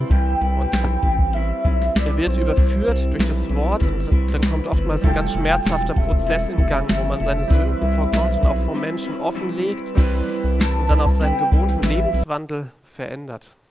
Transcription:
Already playing: synth keys G3 C4 E4 C5 E5 F5 G5 A5 B5 C6, clean electric guitar B4
0.10 analog synth bass C2, clean electric guitar C3 E3 G3 C4 E4 B4, soft synth lead G5, kick, closed hi-hat
0.41 analog synth bass C2, clean electric guitar G3 C4 E4 B4, soft synth lead G5, closed hi-hat
0.72 analog synth bass B1, clean electric guitar E3 G3 C4 E4 B4, snare, closed hi-hat
1.03 analog synth bass A1, clean electric guitar G3 C4 E4 B4, kick, closed hi-hat
1.19 kick
1.33 clean electric guitar G3 C4 E4 B4, soft synth lead E5, closed hi-hat
1.64 analog synth bass B1, clean electric guitar G3 C4 E4 B4, kick, closed hi-hat
1.82 snare
1.95 analog synth bass C2, clean electric guitar C3 E3 G3 C4 E4 B4, soft synth lead D5, snare, closed hi-hat
2.26 analog synth bass B1, clean electric guitar G3 C4 E4, soft synth lead C5, closed hi-hat
2.57 analog synth bass C2, clean electric guitar C3 E3 G3 C4 E4, kick, closed hi-hat
2.88 analog synth bass C2, clean electric guitar G3 C4 E4, closed hi-hat
3.19 analog synth bass B1, clean electric guitar E3 G3 C4 E4 B4, snare, closed hi-hat
3.49 analog synth bass B1, clean electric guitar G3 C4 E4 B4, closed hi-hat
3.80 analog synth bass G1, clean electric guitar G3 C4 E4 B4, kick, closed hi-hat
4.11 analog synth bass C2, clean electric guitar G3 C4 E4 B4, kick, closed hi-hat
4.28 snare
4.42 clean electric guitar C3 E3 G3 C4 E4 B4, snare, closed hi-hat
4.72 analog synth bass G1, clean electric guitar G3 C4 E4 B4, kick, closed hi-hat
5.02 analog synth bass F1, clean electric guitar F3 G3 C4 E4 A4, synth keys G3 E4 F4, kick, closed hi-hat
5.06 synth keys G4, soft synth lead G5
5.14 synth keys A4
5.34 analog synth bass F1, clean electric guitar C4 E4 A4, soft synth lead G5, closed hi-hat
5.65 analog synth bass E1, clean electric guitar F3 G3 C4 E4 A4, snare, closed hi-hat
5.96 analog synth bass E1, clean electric guitar C4 E4 A4, soft synth lead E5, kick, closed hi-hat
6.12 kick
6.27 clean electric guitar G3 C4 E4 A4, closed hi-hat
6.57 analog synth bass F1, clean electric guitar C4 E4 A4, soft synth lead E5, kick, closed hi-hat
6.74 snare
6.88 analog synth bass G1, clean electric guitar F3 G3 C4 E4 A4, snare, closed hi-hat
7.18 analog synth bass F1, clean electric guitar C4 E4 A4, soft synth lead E5, closed hi-hat
7.48 analog synth bass C2, clean electric guitar C3 E3 G3 C4, synth keys G3 C4 E4, kick, closed hi-hat
7.52 clean electric guitar E4 B4, synth keys B4
7.81 analog synth bass C2, clean electric guitar G3 C4 E4 B4, closed hi-hat
8.12 analog synth bass B1, clean electric guitar E3 G3 C4 E4 B4, snare, closed hi-hat
8.43 analog synth bass B1, clean electric guitar G3 C4 E4 B4, kick, closed hi-hat
8.74 clean electric guitar G3 C4 E4 B4
9.04 clean electric guitar G3 C4 E4 B4
9.35 clean electric guitar C3 E3 G3 C4 E4 B4
9.66 clean electric guitar G3 C4 E4 B4
9.95 analog synth bass C2, clean electric guitar C3 E3 G3 C4 E4 B4, synth keys G3 C4 E4, kick, closed hi-hat, crash
10.00 synth keys B4
10.28 clean electric guitar G3 C4 E4 B4, closed hi-hat
10.44 analog synth bass C2
10.59 clean electric guitar C3 E3 G3 C4 E4 B4, soft synth lead A5, snare, closed hi-hat
10.90 clean electric guitar G3 C4 E4 B4, kick, closed hi-hat
11.06 kick
11.20 clean electric guitar G3 C4 E4 B4, soft synth lead G5, closed hi-hat
11.51 analog synth bass C2, clean electric guitar G3 C4 E4 B4, kick, closed hi-hat
11.68 snare
11.82 analog synth bass A1, clean electric guitar C3 E3 G3 C4 E4 B4, soft synth lead E5, snare, closed hi-hat
12.12 analog synth bass B1, clean electric guitar G3 C4 E4 B4, closed hi-hat

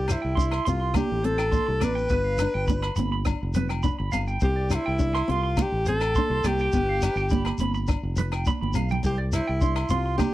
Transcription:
Already playing: fingered electric bass C2, alto saxophone G4
0.08 nylon-string guitar D4, clean electric guitar C5, cross-stick, closed hi-hat, low agogo, shekere
0.12 alto saxophone E4
0.22 fingered electric bass C2, clean electric guitar G5
0.35 nylon-string guitar D4, clean electric guitar C6, kick, muted conga
0.40 shekere
0.51 clean electric guitar C6, cross-stick, low agogo
0.65 fingered electric bass C2, nylon-string guitar C4, alto saxophone F4, clean electric guitar C6, closed hi-hat, shekere
0.80 clean electric guitar C6
0.94 nylon-string guitar D4, alto saxophone G4, kick, cross-stick, muted conga, high conga, low agogo, shekere
1.12 fingered electric bass A1
1.23 nylon-string guitar C4, alto saxophone A4, clean electric guitar C5, closed hi-hat, muted conga
1.38 clean electric guitar G5, cross-stick, low agogo, shekere
1.52 nylon-string guitar D4, clean electric guitar C6, kick, high conga, shekere
1.67 fingered electric bass C2, muted clean electric guitar stroke
1.80 fingered electric bass A1, nylon-string guitar C4, clean electric guitar D5, cross-stick, closed hi-hat, high conga, low agogo, shekere
1.84 alto saxophone B4
1.95 clean electric guitar G5, shekere
2.09 fingered electric bass G1, nylon-string guitar B3, clean electric guitar B4, kick, muted conga, shekere
2.24 clean electric guitar F5
2.38 nylon-string guitar D4, clean electric guitar B4, cross-stick, closed hi-hat, low agogo, shekere
2.54 fingered electric bass G1, clean electric guitar G5
2.68 nylon-string guitar D4, clean electric guitar B5, kick, muted conga, high conga, shekere
2.82 clean electric guitar B5, cross-stick, low agogo
2.96 fingered electric bass G1, nylon-string guitar C4, clean electric guitar B5, closed hi-hat, high conga, shekere
3.12 clean electric guitar B5
3.25 nylon-string guitar D4, kick, cross-stick, muted conga, low agogo, shekere
3.43 fingered electric bass F1
3.54 nylon-string guitar C4, clean electric guitar B4, closed hi-hat, muted conga, low conga, shekere
3.69 clean electric guitar G5, cross-stick, low agogo, shekere
3.83 nylon-string guitar D4, clean electric guitar B5, kick, high conga, shekere
3.99 fingered electric bass G1, clean electric guitar B5
4.12 fingered electric bass G1, nylon-string guitar C4, clean electric guitar F5, closed hi-hat, low agogo, shekere
4.27 clean electric guitar G5, shekere
4.40 fingered electric bass C2, nylon-string guitar C4, alto saxophone G4, clean electric guitar C5, kick, muted conga, shekere
4.56 clean electric guitar D5
4.70 nylon-string guitar D4, clean electric guitar C5, cross-stick, closed hi-hat, low agogo, shekere
4.75 alto saxophone E4
4.86 fingered electric bass C2, clean electric guitar G5
4.99 nylon-string guitar D4, muted clean electric guitar stroke, kick, muted conga, shekere
5.15 clean electric guitar C6, cross-stick, low agogo
5.28 fingered electric bass C2, nylon-string guitar C4, alto saxophone F4, clean electric guitar C6, closed hi-hat
5.43 clean electric guitar C6
5.57 nylon-string guitar D4, kick, cross-stick, muted conga, high conga, low agogo, shekere
5.62 alto saxophone G4
5.72 fingered electric bass A1
5.86 nylon-string guitar C4, alto saxophone A4, clean electric guitar C5, closed hi-hat, muted conga, shekere
6.01 clean electric guitar G5, cross-stick, low agogo, shekere
6.15 nylon-string guitar D4, clean electric guitar C6, kick, high conga, shekere
6.30 fingered electric bass C2, clean electric guitar C6
6.44 fingered electric bass C2, nylon-string guitar C4, alto saxophone G4, clean electric guitar D5, cross-stick, closed hi-hat, high conga, low agogo, shekere
6.58 clean electric guitar G5, shekere
6.72 fingered electric bass G1, nylon-string guitar B3, clean electric guitar B4, kick, muted conga, shekere
6.89 clean electric guitar F5
7.02 nylon-string guitar D4, clean electric guitar B4, cross-stick, closed hi-hat, low agogo, shekere
7.16 fingered electric bass G1, clean electric guitar G5, shekere
7.30 nylon-string guitar D4, clean electric guitar B5, kick, muted conga, high conga, shekere
7.45 clean electric guitar B5, cross-stick, low agogo
7.58 fingered electric bass G1, nylon-string guitar C4, clean electric guitar B5, closed hi-hat, high conga, shekere
7.74 clean electric guitar B5, shekere
7.87 nylon-string guitar D4, kick, cross-stick, muted conga, low agogo, shekere
8.03 fingered electric bass F1
8.16 nylon-string guitar C4, clean electric guitar B4, closed hi-hat, muted conga, low conga, shekere
8.32 clean electric guitar G5, cross-stick, low agogo, shekere
8.45 nylon-string guitar D4, clean electric guitar B5, kick, high conga, shekere
8.61 fingered electric bass G1, clean electric guitar B5, high conga
8.73 fingered electric bass B1, nylon-string guitar C4, clean electric guitar F5, closed hi-hat, low conga, low agogo, shekere
8.89 clean electric guitar G5, low conga, shekere
9.03 fingered electric bass C2, alto saxophone G4, clean electric guitar C5, muted nylon-string guitar stroke, kick, muted conga, shekere
9.18 clean electric guitar D5
9.32 nylon-string guitar D4, alto saxophone E4, clean electric guitar C5, cross-stick, closed hi-hat, low agogo, shekere
9.47 fingered electric bass C2, clean electric guitar G5
9.61 nylon-string guitar D4, clean electric guitar C6, kick, muted conga, shekere
9.76 clean electric guitar C6, cross-stick, low agogo
9.89 fingered electric bass C2, nylon-string guitar C4, alto saxophone F4, clean electric guitar C6, closed hi-hat, shekere
10.06 clean electric guitar C6
10.18 nylon-string guitar D4, alto saxophone G4, kick, cross-stick, muted conga, high conga, low agogo, shekere

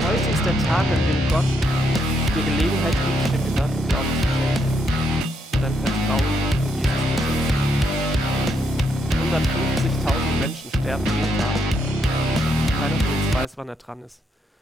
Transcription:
0.00 picked electric bass C1, distorted electric guitar C2, snare
0.17 snare
0.32 picked electric bass C#1, distorted electric guitar C#2, high tom
0.48 high tom
0.64 picked electric bass C1, distorted electric guitar C2, mid tom
0.80 mid tom
0.96 floor tom
1.13 floor tom
1.29 picked electric bass C1, distorted electric guitar C2, kick, crash
1.62 picked electric bass C1, distorted electric guitar C2, kick, open hi-hat
1.94 picked electric bass D#1, distorted electric guitar D#2, snare, open hi-hat
2.27 picked electric bass C#1, distorted electric guitar C#2, kick, open hi-hat
2.60 picked electric bass G1, distorted electric guitar G2, kick, open hi-hat
2.93 picked electric bass C1, distorted electric guitar C2, kick, open hi-hat
3.25 picked electric bass C1, distorted electric guitar C2, snare, open hi-hat
3.58 picked electric bass C1, distorted electric guitar C2, kick, open hi-hat
3.90 picked electric bass D#1, distorted electric guitar D#2, kick, open hi-hat
4.23 picked electric bass C1, distorted electric guitar C2, kick
4.55 picked electric bass C1, distorted electric guitar C2, snare, open hi-hat
4.88 picked electric bass D#1, distorted electric guitar D#2, kick, open hi-hat
5.21 muted distorted electric guitar stroke, muted picked electric bass stroke, open hi-hat
5.54 picked electric bass C1, distorted electric guitar C2, kick, open hi-hat
5.86 picked electric bass G#1, distorted electric guitar G#2, snare
6.18 picked electric bass G1, distorted electric guitar G2, kick
6.52 picked electric bass C1, distorted electric guitar C2, kick, open hi-hat
6.84 picked electric bass C1, distorted electric guitar C2, kick
7.17 picked electric bass D#1, distorted electric guitar D#2, snare, open hi-hat
7.50 picked electric bass C#1, distorted electric guitar C#2, kick
7.82 picked electric bass G1, distorted electric guitar G2, kick, open hi-hat
8.14 picked electric bass C1, distorted electric guitar C2, kick
8.45 picked electric bass C1, distorted electric guitar C2, snare, open hi-hat
8.78 picked electric bass C1, distorted electric guitar C2, kick
9.12 picked electric bass D#1, distorted electric guitar D#2, kick, open hi-hat
9.44 picked electric bass C1, distorted electric guitar C2, kick
9.77 picked electric bass C1, distorted electric guitar C2, snare, open hi-hat
10.09 picked electric bass D#1, distorted electric guitar D#2, kick
10.42 muted distorted electric guitar stroke, muted picked electric bass stroke, open hi-hat
10.74 picked electric bass C1, distorted electric guitar C2, kick
11.06 picked electric bass G#1, distorted electric guitar G#2, snare
11.23 snare
11.39 picked electric bass G1, distorted electric guitar G2, snare
11.55 snare
11.71 picked electric bass C1, distorted electric guitar C2, kick, crash
12.04 picked electric bass C1, distorted electric guitar C2, kick, open hi-hat
12.36 picked electric bass D#1, distorted electric guitar D#2, snare, open hi-hat
12.68 picked electric bass C#1, distorted electric guitar C#2, kick, open hi-hat
13.00 picked electric bass G1, distorted electric guitar G2, kick, open hi-hat
13.33 picked electric bass C1, distorted electric guitar C2, kick

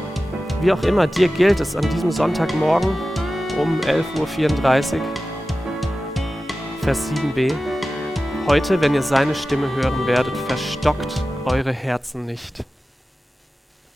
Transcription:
Already playing: grand piano G2 A3 D4 G4 B4, alto saxophone D4
0.16 slap bass G1, kick, closed hi-hat
0.32 grand piano A3 D4 G4 B4
0.50 slap bass G1, kick, closed hi-hat
0.83 slap bass G1, alto saxophone D4, kick, closed hi-hat
1.16 slap bass G1, alto saxophone E4, cross-stick, closed hi-hat
1.49 slap bass G1, alto saxophone E4, kick, closed hi-hat
1.82 slap bass A1, grand piano A2 A3 C#4 E4 C#5, alto saxophone E4, kick, closed hi-hat
2.16 slap bass A1, alto saxophone F#4, closed hi-hat
2.32 grand piano A3 C#4 E4 C#5
2.49 slap bass A1, cross-stick, closed hi-hat
2.82 slap bass A1, alto saxophone G4, kick, closed hi-hat
2.99 grand piano A3 C#4 E4 C#5
3.16 slap bass A1, alto saxophone F#4, kick, closed hi-hat
3.49 slap bass A1, closed hi-hat
3.83 slap bass A1, alto saxophone E4, cross-stick, closed hi-hat
4.16 slap bass A1, alto saxophone C#4, closed hi-hat
4.49 slap bass A1, grand piano A2 A3 C#4 E4 C#5, kick, closed hi-hat
4.83 slap bass A1, closed hi-hat
4.99 grand piano A3 C#4 E4 C#5
5.16 slap bass A1, cross-stick, closed hi-hat
5.49 slap bass A1, kick, closed hi-hat
5.65 grand piano A3 C#4 E4 C#5
5.83 slap bass A1, kick, closed hi-hat
6.16 slap bass A1, alto saxophone C#4, kick, closed hi-hat
6.49 slap bass A1, alto saxophone E4, cross-stick, closed hi-hat
6.82 slap bass D2, grand piano D3 A3 D4 F#4 D5, alto saxophone E4, kick, closed hi-hat
7.16 alto saxophone E4, closed hi-hat
7.49 slap bass D2, alto saxophone F#4, closed hi-hat
7.65 grand piano A3 D4 F#4 D5
7.83 slap bass D2, cross-stick, closed hi-hat
8.16 slap bass D2, alto saxophone E4, kick, closed hi-hat
8.32 grand piano A3 D4 F#4 D5
8.49 slap bass D2, alto saxophone D4, kick, closed hi-hat
8.82 slap bass D2, closed hi-hat
9.16 slap bass D2, alto saxophone D4, cross-stick, closed hi-hat
9.49 slap bass D2, alto saxophone G4, closed hi-hat
9.82 slap bass G1, grand piano G2 A3 D4 G4 B4, kick, closed hi-hat
10.16 slap bass G1, closed hi-hat
10.32 grand piano A3 D4 G4 B4
10.49 slap bass G1, cross-stick, closed hi-hat
10.83 slap bass G1, kick, closed hi-hat
10.99 grand piano A3 D4 G4 B4
11.16 slap bass G1, kick, closed hi-hat
11.49 slap bass G1, kick, closed hi-hat

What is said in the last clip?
Wie auch immer, dir gilt es an diesem Sonntagmorgen um 11.34 Uhr Vers 7b. Heute, wenn ihr seine Stimme hören werdet, verstockt eure Herzen nicht.